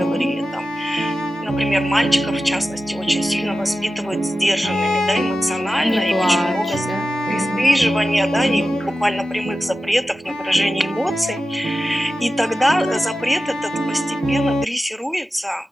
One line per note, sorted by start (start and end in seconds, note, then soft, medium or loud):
0.00 1.51 A2 soft
0.00 0.97 E3 soft
0.00 0.97 A3 soft
0.00 0.44 C#4 medium
0.00 0.97 E4 soft
0.43 1.46 D4 medium
0.97 1.45 E3 soft
0.97 1.45 A3 soft
0.97 1.46 E4 soft
1.47 2.00 C#2 soft
1.47 2.56 C#4 medium
2.02 3.03 E3 soft
2.02 3.03 G#3 soft
2.02 3.04 C#4 soft
2.54 4.64 G#3 medium
3.07 4.08 E3 soft
3.07 4.08 G#3 soft
3.07 4.08 C#4 soft
4.12 4.60 E3 soft
4.12 4.60 G#3 soft
4.12 4.60 C#4 soft
4.63 5.14 F#2 medium
4.63 5.17 G#4 medium
5.15 6.17 F#3 soft
5.15 6.17 A3 soft
5.15 6.17 C#4 soft
5.15 5.66 F#4 medium
5.67 6.74 E4 medium
6.21 6.70 F#3 soft
6.21 6.70 A3 soft
6.21 6.70 C#4 soft
6.73 7.25 B2 soft
6.73 7.79 D4 medium
7.27 7.76 F#3 soft
7.27 7.77 A3 soft
7.27 7.77 B3 soft
7.80 8.33 E2 soft
7.80 8.90 C#4 medium
8.34 9.40 E3 soft
8.34 9.40 G#3 soft
8.34 9.41 B3 soft
8.89 9.99 B3 medium
9.45 10.50 E3 soft
9.45 10.50 G#3 soft
9.45 10.50 B3 soft
10.26 10.54 D4 medium
10.52 11.05 E3 soft
10.52 11.05 G#3 soft
10.52 11.06 B3 soft
10.52 10.82 C#4 medium
10.80 11.11 D4 medium
11.09 11.62 A2 soft
11.09 11.38 E4 medium
11.37 11.66 C#4 medium
11.64 12.65 E3 soft
11.64 12.65 A3 soft
11.64 12.66 C#4 soft
11.64 12.20 D4 medium
12.18 12.45 C#4 medium
12.44 12.71 D4 medium
12.68 13.68 E3 soft
12.68 13.68 A3 soft
12.68 13.68 C#4 soft
12.68 12.97 F#4 medium
12.95 13.22 E4 medium
13.20 14.22 D4 medium
13.73 14.19 E3 soft
13.73 14.20 A3 soft
13.73 14.20 C#4 soft
14.23 14.64 C#2 medium
14.23 14.64 C#4 medium